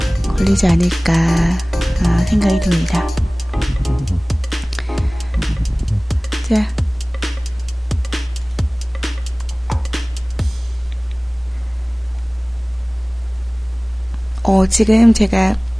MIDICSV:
0, 0, Header, 1, 5, 480
1, 0, Start_track
1, 0, Tempo, 451128
1, 1456, Time_signature, 4, 2, 24, 8
1, 13222, End_track
2, 0, Start_track
2, 0, Title_t, "Soft synth lead"
2, 0, Program_c, 0, 80
2, 17, Note_on_c, 0, 72, 76
2, 109, Note_off_c, 0, 72, 0
2, 403, Note_on_c, 0, 70, 92
2, 463, Note_off_c, 0, 70, 0
2, 499, Note_on_c, 0, 70, 79
2, 591, Note_off_c, 0, 70, 0
2, 1845, Note_on_c, 0, 72, 87
2, 1903, Note_off_c, 0, 72, 0
2, 1938, Note_on_c, 0, 72, 75
2, 2030, Note_off_c, 0, 72, 0
2, 2322, Note_on_c, 0, 75, 92
2, 2382, Note_off_c, 0, 75, 0
2, 2418, Note_on_c, 0, 75, 76
2, 2510, Note_off_c, 0, 75, 0
2, 2563, Note_on_c, 0, 75, 94
2, 2896, Note_off_c, 0, 75, 0
2, 13222, End_track
3, 0, Start_track
3, 0, Title_t, "Tine electric piano"
3, 0, Program_c, 1, 4
3, 255, Note_on_c, 1, 67, 90
3, 256, Note_on_c, 1, 58, 78
3, 256, Note_on_c, 1, 62, 75
3, 256, Note_on_c, 1, 65, 75
3, 384, Note_off_c, 1, 58, 0
3, 384, Note_off_c, 1, 62, 0
3, 384, Note_off_c, 1, 67, 0
3, 385, Note_off_c, 1, 65, 0
3, 1362, Note_on_c, 1, 62, 91
3, 1362, Note_on_c, 1, 63, 84
3, 1362, Note_on_c, 1, 67, 103
3, 1363, Note_on_c, 1, 65, 82
3, 1516, Note_off_c, 1, 62, 0
3, 1516, Note_off_c, 1, 63, 0
3, 1516, Note_off_c, 1, 65, 0
3, 1516, Note_off_c, 1, 67, 0
3, 1842, Note_on_c, 1, 67, 100
3, 1843, Note_on_c, 1, 62, 93
3, 1843, Note_on_c, 1, 63, 86
3, 1843, Note_on_c, 1, 65, 88
3, 1925, Note_off_c, 1, 62, 0
3, 1925, Note_off_c, 1, 63, 0
3, 1925, Note_off_c, 1, 65, 0
3, 1925, Note_off_c, 1, 67, 0
3, 2176, Note_on_c, 1, 63, 89
3, 2177, Note_on_c, 1, 62, 92
3, 2177, Note_on_c, 1, 65, 89
3, 2177, Note_on_c, 1, 67, 109
3, 2305, Note_off_c, 1, 62, 0
3, 2305, Note_off_c, 1, 63, 0
3, 2305, Note_off_c, 1, 65, 0
3, 2305, Note_off_c, 1, 67, 0
3, 2562, Note_on_c, 1, 62, 93
3, 2562, Note_on_c, 1, 67, 100
3, 2563, Note_on_c, 1, 63, 84
3, 2563, Note_on_c, 1, 65, 84
3, 2716, Note_off_c, 1, 62, 0
3, 2716, Note_off_c, 1, 63, 0
3, 2716, Note_off_c, 1, 65, 0
3, 2716, Note_off_c, 1, 67, 0
3, 3136, Note_on_c, 1, 67, 112
3, 3137, Note_on_c, 1, 62, 108
3, 3137, Note_on_c, 1, 63, 97
3, 3137, Note_on_c, 1, 65, 99
3, 3264, Note_off_c, 1, 67, 0
3, 3265, Note_off_c, 1, 62, 0
3, 3265, Note_off_c, 1, 63, 0
3, 3265, Note_off_c, 1, 65, 0
3, 3762, Note_on_c, 1, 60, 91
3, 3762, Note_on_c, 1, 65, 82
3, 3763, Note_on_c, 1, 63, 81
3, 3763, Note_on_c, 1, 68, 100
3, 3845, Note_off_c, 1, 60, 0
3, 3845, Note_off_c, 1, 63, 0
3, 3845, Note_off_c, 1, 65, 0
3, 3845, Note_off_c, 1, 68, 0
3, 4098, Note_on_c, 1, 60, 79
3, 4098, Note_on_c, 1, 63, 72
3, 4098, Note_on_c, 1, 65, 73
3, 4098, Note_on_c, 1, 68, 89
3, 4225, Note_off_c, 1, 60, 0
3, 4225, Note_off_c, 1, 63, 0
3, 4225, Note_off_c, 1, 65, 0
3, 4226, Note_off_c, 1, 68, 0
3, 5202, Note_on_c, 1, 68, 97
3, 5203, Note_on_c, 1, 60, 83
3, 5203, Note_on_c, 1, 63, 78
3, 5203, Note_on_c, 1, 65, 79
3, 5356, Note_off_c, 1, 60, 0
3, 5356, Note_off_c, 1, 63, 0
3, 5356, Note_off_c, 1, 65, 0
3, 5356, Note_off_c, 1, 68, 0
3, 13222, End_track
4, 0, Start_track
4, 0, Title_t, "Wobble bass"
4, 0, Program_c, 2, 39
4, 0, Note_on_c, 2, 31, 106
4, 224, Note_off_c, 2, 31, 0
4, 254, Note_on_c, 2, 26, 90
4, 457, Note_off_c, 2, 26, 0
4, 493, Note_on_c, 2, 43, 110
4, 610, Note_off_c, 2, 43, 0
4, 1455, Note_on_c, 2, 27, 107
4, 1571, Note_off_c, 2, 27, 0
4, 1841, Note_on_c, 2, 27, 109
4, 2145, Note_off_c, 2, 27, 0
4, 2175, Note_on_c, 2, 34, 87
4, 2377, Note_off_c, 2, 34, 0
4, 2416, Note_on_c, 2, 39, 107
4, 2532, Note_off_c, 2, 39, 0
4, 3377, Note_on_c, 2, 29, 105
4, 3493, Note_off_c, 2, 29, 0
4, 3762, Note_on_c, 2, 29, 103
4, 4065, Note_off_c, 2, 29, 0
4, 4097, Note_on_c, 2, 36, 84
4, 4298, Note_off_c, 2, 36, 0
4, 4337, Note_on_c, 2, 41, 105
4, 4452, Note_off_c, 2, 41, 0
4, 5297, Note_on_c, 2, 32, 101
4, 5412, Note_off_c, 2, 32, 0
4, 5681, Note_on_c, 2, 32, 100
4, 5985, Note_off_c, 2, 32, 0
4, 6017, Note_on_c, 2, 27, 83
4, 6218, Note_off_c, 2, 27, 0
4, 6256, Note_on_c, 2, 44, 102
4, 6372, Note_off_c, 2, 44, 0
4, 13222, End_track
5, 0, Start_track
5, 0, Title_t, "Drums"
5, 16, Note_on_c, 9, 38, 116
5, 16, Note_on_c, 9, 42, 67
5, 16, Note_on_c, 9, 54, 57
5, 123, Note_off_c, 9, 38, 0
5, 123, Note_off_c, 9, 42, 0
5, 123, Note_off_c, 9, 54, 0
5, 163, Note_on_c, 9, 37, 56
5, 163, Note_on_c, 9, 54, 32
5, 256, Note_on_c, 9, 46, 110
5, 269, Note_off_c, 9, 37, 0
5, 269, Note_off_c, 9, 54, 0
5, 363, Note_off_c, 9, 46, 0
5, 403, Note_on_c, 9, 42, 38
5, 403, Note_on_c, 9, 54, 62
5, 495, Note_off_c, 9, 42, 0
5, 495, Note_off_c, 9, 54, 0
5, 495, Note_on_c, 9, 42, 72
5, 495, Note_on_c, 9, 54, 56
5, 602, Note_off_c, 9, 42, 0
5, 602, Note_off_c, 9, 54, 0
5, 642, Note_on_c, 9, 54, 34
5, 737, Note_on_c, 9, 36, 97
5, 738, Note_on_c, 9, 46, 103
5, 749, Note_off_c, 9, 54, 0
5, 843, Note_off_c, 9, 36, 0
5, 844, Note_off_c, 9, 46, 0
5, 884, Note_on_c, 9, 37, 54
5, 884, Note_on_c, 9, 42, 71
5, 884, Note_on_c, 9, 54, 64
5, 978, Note_off_c, 9, 54, 0
5, 978, Note_on_c, 9, 38, 121
5, 978, Note_on_c, 9, 46, 64
5, 978, Note_on_c, 9, 54, 56
5, 990, Note_off_c, 9, 37, 0
5, 990, Note_off_c, 9, 42, 0
5, 1085, Note_off_c, 9, 38, 0
5, 1085, Note_off_c, 9, 46, 0
5, 1085, Note_off_c, 9, 54, 0
5, 1124, Note_on_c, 9, 54, 33
5, 1218, Note_on_c, 9, 46, 111
5, 1230, Note_off_c, 9, 54, 0
5, 1324, Note_off_c, 9, 46, 0
5, 1363, Note_on_c, 9, 54, 67
5, 1456, Note_off_c, 9, 54, 0
5, 1456, Note_on_c, 9, 42, 71
5, 1456, Note_on_c, 9, 54, 56
5, 1562, Note_off_c, 9, 42, 0
5, 1562, Note_off_c, 9, 54, 0
5, 1603, Note_on_c, 9, 54, 32
5, 1697, Note_on_c, 9, 46, 116
5, 1709, Note_off_c, 9, 54, 0
5, 1804, Note_off_c, 9, 46, 0
5, 1842, Note_on_c, 9, 37, 71
5, 1842, Note_on_c, 9, 54, 62
5, 1936, Note_off_c, 9, 54, 0
5, 1936, Note_on_c, 9, 38, 119
5, 1936, Note_on_c, 9, 42, 69
5, 1936, Note_on_c, 9, 54, 53
5, 1949, Note_off_c, 9, 37, 0
5, 2043, Note_off_c, 9, 38, 0
5, 2043, Note_off_c, 9, 42, 0
5, 2043, Note_off_c, 9, 54, 0
5, 2084, Note_on_c, 9, 37, 59
5, 2084, Note_on_c, 9, 54, 33
5, 2176, Note_on_c, 9, 46, 112
5, 2190, Note_off_c, 9, 37, 0
5, 2190, Note_off_c, 9, 54, 0
5, 2283, Note_off_c, 9, 46, 0
5, 2323, Note_on_c, 9, 42, 35
5, 2323, Note_on_c, 9, 54, 60
5, 2417, Note_off_c, 9, 42, 0
5, 2417, Note_off_c, 9, 54, 0
5, 2417, Note_on_c, 9, 42, 72
5, 2417, Note_on_c, 9, 54, 53
5, 2524, Note_off_c, 9, 42, 0
5, 2524, Note_off_c, 9, 54, 0
5, 2563, Note_on_c, 9, 54, 34
5, 2656, Note_on_c, 9, 46, 109
5, 2669, Note_off_c, 9, 54, 0
5, 2763, Note_off_c, 9, 46, 0
5, 2802, Note_on_c, 9, 37, 56
5, 2802, Note_on_c, 9, 42, 67
5, 2802, Note_on_c, 9, 54, 64
5, 2897, Note_off_c, 9, 42, 0
5, 2897, Note_off_c, 9, 54, 0
5, 2897, Note_on_c, 9, 38, 119
5, 2897, Note_on_c, 9, 42, 68
5, 2897, Note_on_c, 9, 54, 54
5, 2909, Note_off_c, 9, 37, 0
5, 3003, Note_off_c, 9, 38, 0
5, 3003, Note_off_c, 9, 42, 0
5, 3003, Note_off_c, 9, 54, 0
5, 3043, Note_on_c, 9, 54, 33
5, 3135, Note_on_c, 9, 46, 117
5, 3149, Note_off_c, 9, 54, 0
5, 3242, Note_off_c, 9, 46, 0
5, 3282, Note_on_c, 9, 42, 41
5, 3282, Note_on_c, 9, 54, 65
5, 3376, Note_off_c, 9, 42, 0
5, 3376, Note_on_c, 9, 42, 64
5, 3377, Note_on_c, 9, 36, 119
5, 3389, Note_off_c, 9, 54, 0
5, 3482, Note_off_c, 9, 42, 0
5, 3484, Note_off_c, 9, 36, 0
5, 3614, Note_on_c, 9, 46, 111
5, 3720, Note_off_c, 9, 46, 0
5, 3761, Note_on_c, 9, 37, 72
5, 3856, Note_on_c, 9, 38, 120
5, 3856, Note_on_c, 9, 42, 67
5, 3867, Note_off_c, 9, 37, 0
5, 3963, Note_off_c, 9, 38, 0
5, 3963, Note_off_c, 9, 42, 0
5, 4002, Note_on_c, 9, 37, 59
5, 4096, Note_on_c, 9, 46, 108
5, 4108, Note_off_c, 9, 37, 0
5, 4202, Note_off_c, 9, 46, 0
5, 4243, Note_on_c, 9, 42, 35
5, 4336, Note_off_c, 9, 42, 0
5, 4336, Note_on_c, 9, 42, 67
5, 4442, Note_off_c, 9, 42, 0
5, 4575, Note_on_c, 9, 46, 107
5, 4577, Note_on_c, 9, 36, 103
5, 4681, Note_off_c, 9, 46, 0
5, 4684, Note_off_c, 9, 36, 0
5, 4722, Note_on_c, 9, 37, 58
5, 4722, Note_on_c, 9, 42, 64
5, 4816, Note_on_c, 9, 38, 113
5, 4816, Note_on_c, 9, 46, 64
5, 4828, Note_off_c, 9, 37, 0
5, 4828, Note_off_c, 9, 42, 0
5, 4923, Note_off_c, 9, 38, 0
5, 4923, Note_off_c, 9, 46, 0
5, 5055, Note_on_c, 9, 46, 111
5, 5161, Note_off_c, 9, 46, 0
5, 5296, Note_on_c, 9, 42, 59
5, 5297, Note_on_c, 9, 36, 124
5, 5402, Note_off_c, 9, 42, 0
5, 5403, Note_off_c, 9, 36, 0
5, 5537, Note_on_c, 9, 46, 104
5, 5643, Note_off_c, 9, 46, 0
5, 5682, Note_on_c, 9, 37, 68
5, 5776, Note_on_c, 9, 38, 124
5, 5776, Note_on_c, 9, 42, 60
5, 5789, Note_off_c, 9, 37, 0
5, 5882, Note_off_c, 9, 38, 0
5, 5882, Note_off_c, 9, 42, 0
5, 5922, Note_on_c, 9, 37, 57
5, 6015, Note_on_c, 9, 46, 104
5, 6028, Note_off_c, 9, 37, 0
5, 6121, Note_off_c, 9, 46, 0
5, 6162, Note_on_c, 9, 42, 30
5, 6257, Note_off_c, 9, 42, 0
5, 6257, Note_on_c, 9, 42, 60
5, 6363, Note_off_c, 9, 42, 0
5, 6496, Note_on_c, 9, 46, 99
5, 6497, Note_on_c, 9, 36, 104
5, 6602, Note_off_c, 9, 46, 0
5, 6604, Note_off_c, 9, 36, 0
5, 6641, Note_on_c, 9, 37, 56
5, 6641, Note_on_c, 9, 42, 58
5, 6735, Note_off_c, 9, 42, 0
5, 6735, Note_on_c, 9, 38, 119
5, 6735, Note_on_c, 9, 42, 61
5, 6748, Note_off_c, 9, 37, 0
5, 6841, Note_off_c, 9, 38, 0
5, 6841, Note_off_c, 9, 42, 0
5, 6975, Note_on_c, 9, 46, 107
5, 7082, Note_off_c, 9, 46, 0
5, 7121, Note_on_c, 9, 42, 36
5, 7216, Note_off_c, 9, 42, 0
5, 7216, Note_on_c, 9, 42, 63
5, 7217, Note_on_c, 9, 36, 120
5, 7322, Note_off_c, 9, 42, 0
5, 7323, Note_off_c, 9, 36, 0
5, 7455, Note_on_c, 9, 46, 99
5, 7561, Note_off_c, 9, 46, 0
5, 7601, Note_on_c, 9, 37, 67
5, 7696, Note_on_c, 9, 38, 122
5, 7696, Note_on_c, 9, 42, 58
5, 7708, Note_off_c, 9, 37, 0
5, 7802, Note_off_c, 9, 38, 0
5, 7802, Note_off_c, 9, 42, 0
5, 7843, Note_on_c, 9, 37, 56
5, 7937, Note_on_c, 9, 46, 97
5, 7949, Note_off_c, 9, 37, 0
5, 8043, Note_off_c, 9, 46, 0
5, 8082, Note_on_c, 9, 42, 31
5, 8176, Note_off_c, 9, 42, 0
5, 8176, Note_on_c, 9, 42, 60
5, 8282, Note_off_c, 9, 42, 0
5, 8416, Note_on_c, 9, 46, 96
5, 8417, Note_on_c, 9, 36, 106
5, 8523, Note_off_c, 9, 46, 0
5, 8524, Note_off_c, 9, 36, 0
5, 8562, Note_on_c, 9, 37, 54
5, 8562, Note_on_c, 9, 42, 57
5, 8655, Note_on_c, 9, 38, 124
5, 8655, Note_on_c, 9, 46, 55
5, 8669, Note_off_c, 9, 37, 0
5, 8669, Note_off_c, 9, 42, 0
5, 8761, Note_off_c, 9, 38, 0
5, 8761, Note_off_c, 9, 46, 0
5, 8896, Note_on_c, 9, 46, 102
5, 9002, Note_off_c, 9, 46, 0
5, 9137, Note_on_c, 9, 36, 116
5, 9137, Note_on_c, 9, 42, 62
5, 9243, Note_off_c, 9, 42, 0
5, 9244, Note_off_c, 9, 36, 0
5, 9377, Note_on_c, 9, 46, 98
5, 9484, Note_off_c, 9, 46, 0
5, 9522, Note_on_c, 9, 37, 64
5, 9617, Note_on_c, 9, 38, 114
5, 9617, Note_on_c, 9, 42, 60
5, 9629, Note_off_c, 9, 37, 0
5, 9723, Note_off_c, 9, 38, 0
5, 9723, Note_off_c, 9, 42, 0
5, 9764, Note_on_c, 9, 37, 52
5, 9856, Note_on_c, 9, 46, 92
5, 9870, Note_off_c, 9, 37, 0
5, 9963, Note_off_c, 9, 46, 0
5, 10003, Note_on_c, 9, 42, 32
5, 10097, Note_off_c, 9, 42, 0
5, 10097, Note_on_c, 9, 42, 60
5, 10204, Note_off_c, 9, 42, 0
5, 10337, Note_on_c, 9, 36, 100
5, 10337, Note_on_c, 9, 46, 92
5, 10444, Note_off_c, 9, 36, 0
5, 10444, Note_off_c, 9, 46, 0
5, 10482, Note_on_c, 9, 37, 51
5, 10482, Note_on_c, 9, 42, 57
5, 10577, Note_off_c, 9, 42, 0
5, 10577, Note_on_c, 9, 38, 115
5, 10577, Note_on_c, 9, 42, 62
5, 10589, Note_off_c, 9, 37, 0
5, 10683, Note_off_c, 9, 38, 0
5, 10683, Note_off_c, 9, 42, 0
5, 10816, Note_on_c, 9, 46, 97
5, 10923, Note_off_c, 9, 46, 0
5, 10964, Note_on_c, 9, 42, 34
5, 11056, Note_on_c, 9, 36, 100
5, 11057, Note_on_c, 9, 49, 84
5, 11070, Note_off_c, 9, 42, 0
5, 11163, Note_off_c, 9, 36, 0
5, 11163, Note_off_c, 9, 49, 0
5, 13222, End_track
0, 0, End_of_file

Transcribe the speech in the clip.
걸리지 않을까 아, 생각이 듭니다. 자. 어, 지금 제가